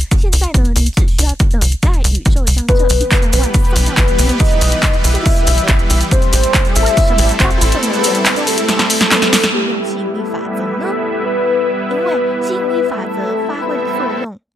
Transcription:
0.01 closed hi-hat, maracas
0.11 kick, closed hi-hat, maracas
0.21 closed hi-hat, maracas
0.33 analog synth bass C2, open hi-hat, maracas
0.44 closed hi-hat, maracas
0.54 analog synth bass A1, kick, closed hi-hat, maracas
0.65 closed hi-hat, maracas
0.76 analog synth bass C2, open hi-hat, maracas
0.86 closed hi-hat, maracas
0.97 kick, closed hi-hat, maracas
1.08 closed hi-hat, maracas
1.18 analog synth bass C2, open hi-hat, maracas
1.29 closed hi-hat, maracas
1.40 kick, closed hi-hat, maracas
1.51 closed hi-hat, maracas
1.61 analog synth bass C2, open hi-hat, maracas
1.71 closed hi-hat, maracas
1.82 kick, closed hi-hat, maracas
1.94 closed hi-hat, maracas
2.04 analog synth bass C2, open hi-hat, maracas
2.15 closed hi-hat, maracas
2.25 analog synth bass A1, kick, closed hi-hat, maracas
2.36 closed hi-hat, maracas
2.47 analog synth bass C2, open hi-hat, maracas
2.58 closed hi-hat, maracas
2.68 supersaw synth E3 G3 B3 G4 B4, soft synth lead B4, kick, closed hi-hat, maracas
2.79 closed hi-hat, maracas
2.89 analog synth bass B1, open hi-hat, maracas
3.01 closed hi-hat, maracas
3.11 kick, clap, closed hi-hat, maracas
3.22 closed hi-hat, maracas
3.33 analog synth bass B1, soft synth lead B4, open hi-hat, maracas
3.43 closed hi-hat, maracas
3.54 kick, closed hi-hat, maracas
3.64 closed hi-hat, maracas
3.76 analog synth bass B1, open hi-hat, maracas
3.86 closed hi-hat, maracas
3.97 analog synth bass A1, soft synth lead B4, kick, clap, closed hi-hat, maracas
4.08 closed hi-hat, maracas
4.18 analog synth bass B1, open hi-hat, maracas
4.29 closed hi-hat, maracas
4.40 soft synth lead D#5, kick, closed hi-hat, maracas
4.51 closed hi-hat, maracas
4.61 analog synth bass B1, open hi-hat, maracas
4.72 closed hi-hat, maracas
4.83 kick, clap, closed hi-hat, maracas
4.94 closed hi-hat, maracas
5.04 analog synth bass B1, soft synth lead E5, open hi-hat, maracas
5.15 closed hi-hat, maracas
5.26 kick, closed hi-hat, maracas
5.36 closed hi-hat, maracas
5.47 analog synth bass B1, open hi-hat, maracas
5.58 closed hi-hat, maracas
5.68 analog synth bass A1, kick, clap, closed hi-hat, maracas
5.79 closed hi-hat, maracas
5.90 analog synth bass B1, open hi-hat, maracas
6.01 closed hi-hat, maracas
6.11 supersaw synth A3 C4 E4 A4, soft synth lead C5, kick, closed hi-hat, maracas
6.22 closed hi-hat, maracas
6.33 analog synth bass A1, open hi-hat, maracas
6.43 closed hi-hat, maracas
6.54 kick, clap, closed hi-hat, maracas
6.65 closed hi-hat, maracas
6.76 analog synth bass A1, soft synth lead E5, open hi-hat, maracas
6.86 closed hi-hat, maracas
6.97 kick, closed hi-hat, maracas
7.08 closed hi-hat, maracas
7.18 analog synth bass A1, open hi-hat, maracas
7.29 closed hi-hat, maracas
7.40 analog synth bass G1, soft synth lead C5, kick, clap, closed hi-hat, maracas
7.51 closed hi-hat, maracas
7.61 analog synth bass A1, open hi-hat, maracas
7.72 closed hi-hat, maracas
7.83 soft synth lead B4, closed hi-hat, maracas
7.93 closed hi-hat, maracas
8.04 open hi-hat, maracas
8.15 closed hi-hat, maracas
8.26 clap, closed hi-hat, maracas
8.36 closed hi-hat, maracas
8.47 soft synth lead A4, open hi-hat, maracas
8.57 closed hi-hat, maracas
8.68 snare, closed hi-hat, maracas
8.79 snare, closed hi-hat, maracas
8.90 open hi-hat, maracas
9.01 snare, closed hi-hat, maracas
9.11 snare, clap, closed hi-hat, maracas
9.22 snare, closed hi-hat, maracas
9.33 snare, open hi-hat, maracas
9.43 snare, closed hi-hat, maracas
9.54 supersaw synth G3 B3 E4 B4 E5, soft synth lead G4
10.19 soft synth lead A4
10.83 soft synth lead A4
11.26 soft synth lead B4
11.90 soft synth lead B4
12.97 supersaw synth G3 C4 E4 A4 E5, soft synth lead A4
13.61 soft synth lead B4

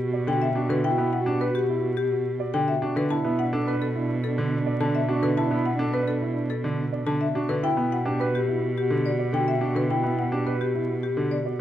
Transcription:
Already playing: cello B2
0.04 french horn F#4
0.13 grand piano D5
0.27 grand piano D3, marimba G5
0.33 french horn F#4
0.42 marimba E5
0.55 grand piano D4 F#4
0.62 french horn F#4
0.69 grand piano D3, marimba B4
0.84 grand piano E4, marimba G5
0.91 french horn F#4
0.98 grand piano B3 E4
1.13 marimba F#5
1.21 french horn F#4
1.26 grand piano D4 G4
1.41 grand piano B4, marimba B4
1.50 french horn F#4
1.55 marimba G4
1.69 grand piano E4
1.79 french horn F#4
1.97 marimba G4
2.09 french horn F#4
2.38 french horn F#4, grand piano D5
2.54 grand piano D3, marimba G5
2.67 french horn F#4, marimba E5
2.82 grand piano D4 F#4
2.96 grand piano D3, marimba B4
3.10 cello B2, french horn D4, grand piano E4, marimba A5
3.24 grand piano B3 E4
3.39 french horn D4, marimba F#5
3.53 grand piano D4 A4
3.67 french horn D4, grand piano B4, marimba B4
3.82 marimba A4
3.96 french horn D4, grand piano E4
4.24 french horn D4, marimba A4
4.38 grand piano D3
4.57 french horn D4
4.66 grand piano D5
4.80 grand piano D3, marimba A5
4.86 french horn D4
4.95 marimba E5
5.08 grand piano D4 F#4
5.15 french horn D4
5.22 grand piano D3, marimba B4
5.37 grand piano E4, marimba A5
5.45 french horn D4
5.51 grand piano B3 E4
5.66 marimba F#5
5.74 french horn D4
5.79 grand piano D4 A4
5.94 marimba B4, grand piano B4
6.03 french horn D4
6.08 marimba A4
6.22 grand piano E4
6.32 french horn D4
6.50 marimba A4
6.62 grand piano D3, french horn D4
6.91 french horn D4, grand piano D5
7.06 grand piano D3, marimba A5
7.20 french horn D4, marimba E5
7.35 grand piano D4 F#4
7.49 grand piano D3, marimba B4
7.63 cello B2, grand piano E4, french horn F#4, marimba G5
7.77 grand piano B3 E4
7.92 french horn F#4, marimba F#5
8.06 grand piano D4 G4
8.20 french horn F#4, grand piano B4, marimba B4
8.35 marimba G4
8.48 grand piano E4, french horn F#4
8.78 french horn F#4, marimba G4
8.90 grand piano D3
9.06 marimba D5
9.10 french horn F#4
9.19 grand piano D5
9.33 grand piano D3, marimba G5
9.39 french horn F#4
9.48 marimba E5
9.61 grand piano D4 F#4
9.68 french horn F#4
9.75 grand piano D3, marimba B4
9.90 grand piano E4, marimba G5
9.98 french horn F#4
10.03 grand piano B3 E4
10.19 marimba F#5
10.27 french horn F#4
10.32 grand piano D4 G4
10.46 grand piano B4, marimba B4
10.56 french horn F#4
10.61 marimba G4
10.75 grand piano E4
10.85 french horn F#4
11.03 marimba G4
11.15 grand piano D3, french horn F#4
11.31 marimba D5
11.44 french horn F#4, grand piano D5

